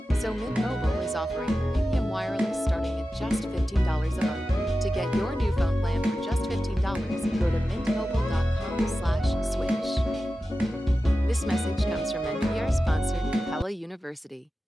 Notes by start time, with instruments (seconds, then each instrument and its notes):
0.09 upright bass G#1, horn section G#3 D#4 B4, reed electric piano B3 D#4 G#4 D#5, string section B4 B5, kick, crash
0.38 horn section C#4 A#4 C#5, closed hi-hat
0.45 upright bass B1, reed electric piano B3 D#4 G#4 D#5
0.56 horn section G#3 D#4 B4, harmonica F#5, finger snap, snare, closed hi-hat
0.68 reed electric piano B3 D#4 G#4 D#5, closed hi-hat
0.83 upright bass D#2, horn section D#3 B3 G#4, harmonica D#5, kick, snare, closed hi-hat
0.90 reed electric piano B3 D#4 G#4 D#5, snare
1.02 horn section F#3 D#4 F#4, closed hi-hat
1.29 upright bass G#1, horn section D#3 B3 G#4, string section A#4 A#5, closed hi-hat
1.37 reed electric piano B3 D#4 G#4 A#4, harmonica B4
1.47 upright bass E1, harmonica C#5, finger snap, snare, closed hi-hat
1.59 reed electric piano B3 D#4 G#4 D#5
1.74 upright bass F#1, harmonica D#5, kick, closed hi-hat
1.92 upright bass A1, reed electric piano C#4 E4 A4 E5, string section A4 A5, harmonica E5, kick, closed hi-hat
2.21 closed hi-hat
2.28 reed electric piano C#4 E4 A4 E5
2.39 finger snap, snare, closed hi-hat
2.51 reed electric piano C#4 E4 A4 E5, muted upright bass stroke, closed hi-hat
2.66 upright bass C#2, kick, closed hi-hat
2.74 reed electric piano C#4 E4 A4 E5
2.84 string section C#5 C#6, closed hi-hat
3.12 upright bass B1, closed hi-hat
3.21 reed electric piano C#4 E4 A4 E5
3.30 upright bass A1, finger snap, snare, closed hi-hat
3.43 reed electric piano C#4 E4 A4 E5
3.57 upright bass A1, kick, closed hi-hat
3.74 upright bass B1, horn section F#3 D#4 B4, reed electric piano B3 D#4 F#4 D#5, string section D#5 D#6, kick, closed hi-hat
4.03 horn section C#4 A#4 C#5, closed hi-hat
4.11 upright bass D#2, reed electric piano B3 D#4 F#4 D#5, closed hi-hat
4.21 horn section F#3 D#4 B4, harmonica C#5 D#5 F#5, finger snap, snare, closed hi-hat
4.34 reed electric piano B3 D#4 F#4 D#5, closed hi-hat
4.49 upright bass F#2, horn section G#3 E4 G#4, harmonica D#5, kick, snare, closed hi-hat
4.56 reed electric piano B3 D#4 F#4 D#5, snare
4.67 upright bass F#1, horn section D#3 B3 F#4, closed hi-hat
4.93 upright bass B2, horn section D#3 B3 G#4, closed hi-hat
5.02 reed electric piano B3 D#4 F#4 D#5, harmonica B4
5.11 upright bass F#1, string section B4 B5, finger snap, snare, closed hi-hat
5.24 reed electric piano B3 D#4 F#4 D#5, harmonica C#5
5.36 harmonica B4
5.40 upright bass E1, kick, closed hi-hat
5.45 harmonica A#4
5.51 harmonica B4
5.56 upright bass F#1, reed electric piano A#3 C#4 F#4 C#5, harmonica C#5, string section C#5 C#6, kick, closed hi-hat
5.85 harmonica A#4, closed hi-hat
5.93 reed electric piano A#3 C#4 F#4 C#5, closed hi-hat
6.04 finger snap, snare, closed hi-hat
6.16 reed electric piano A#3 C#4 F#4 C#5, muted upright bass stroke, closed hi-hat
6.32 upright bass G#1, kick, closed hi-hat
6.39 reed electric piano A#3 C#4 F#4 C#5, snare
6.48 upright bass F#1, closed hi-hat
6.77 kick, closed hi-hat
6.85 upright bass A#1, reed electric piano A#3 C#4 F#4 C#5
6.94 upright bass F#1, string section D#5 D#6, finger snap, snare
7.08 reed electric piano A#3 C#4 F#4 C#5, snare
7.22 upright bass A#1, snare
7.31 upright bass A#1, snare
7.39 upright bass E1, reed electric piano G#3 B3 E4 B4, horn section G#3 E4 B4, string section E5 E6, kick, crash
7.68 horn section C#4 A#4 C#5, closed hi-hat
7.76 upright bass G#1, reed electric piano G#3 B3 E4 B4
7.86 horn section G#3 E4 B4, harmonica D#5, finger snap, snare, closed hi-hat
7.98 reed electric piano G#3 B3 E4 B4
8.14 upright bass B1, horn section E3 B3 G#4, harmonica C#5, kick, closed hi-hat
8.22 reed electric piano G#3 B3 E4 B4, snare
8.32 upright bass E1, horn section F#3 D#4 F#4, closed hi-hat
8.59 upright bass G#1, horn section E3 B3 G#4, closed hi-hat
8.67 reed electric piano G#3 B3 E4 B4
8.71 harmonica B4
8.78 upright bass F#1, harmonica G#4 A#4 C#5, finger snap, snare, closed hi-hat
8.90 reed electric piano G#3 B3 E4 B4
9.05 upright bass E1, harmonica D#5, kick, closed hi-hat
9.20 upright bass F#1, reed electric piano A#3 C#4 F#4 C#5, string section C#5 C#6, harmonica F#5, kick
9.24 harmonica E5, closed hi-hat
9.51 closed hi-hat
9.58 reed electric piano A#3 C#4 F#4 C#5, closed hi-hat
9.69 finger snap, snare, closed hi-hat
9.82 reed electric piano A#3 C#4 F#4 C#5, muted upright bass stroke, closed hi-hat
9.96 upright bass G#1, kick, closed hi-hat
10.05 reed electric piano A#3 C#4 F#4 C#5, snare
10.14 closed hi-hat
10.41 upright bass F#1, string section F#5 F#6, closed hi-hat
10.50 reed electric piano A#3 C#4 F#4 C#5
10.59 upright bass A#1, finger snap, snare, closed hi-hat
10.72 reed electric piano A#3 C#4 F#4 C#5
10.87 upright bass B1, kick, closed hi-hat
11.04 upright bass C#2, reed electric piano G#3 C#4 E4 C#5, horn section B3 G#4 B4, string section D#5 D#6, kick, closed hi-hat
11.32 horn section G#3 E4 C#5, closed hi-hat
11.41 upright bass E2, reed electric piano G#3 C#4 E4 C#5, closed hi-hat
11.50 horn section B3 G#4 B4, harmonica F#5, finger snap, snare, closed hi-hat
11.63 reed electric piano G#3 C#4 E4 C#5, closed hi-hat
11.78 upright bass G#2, horn section E3 C#4 G#4, harmonica D#5, kick, snare, closed hi-hat
11.86 reed electric piano G#3 C#4 E4 C#5, snare
11.96 upright bass G#1, horn section F#3 D#4 F#4, closed hi-hat
12.23 upright bass C#3, horn section E3 C#4 G#4, closed hi-hat
12.32 reed electric piano G#3 C#4 E4 C#5, harmonica C#5
12.42 upright bass F#1, harmonica B4 C#5 E5, finger snap, snare, closed hi-hat
12.54 reed electric piano G#3 C#4 E4 C#5
12.68 upright bass E1, harmonica E5, kick, closed hi-hat
12.86 upright bass F#1, reed electric piano A#3 C#4 F#4 C#5, string section C#5 C#6, harmonica F#5, kick, closed hi-hat
13.15 closed hi-hat
13.23 reed electric piano A#3 C#4 F#4 G#4, closed hi-hat
13.33 finger snap, snare, closed hi-hat
13.46 reed electric piano A#3 C#4 F#4 C#5, muted upright bass stroke, closed hi-hat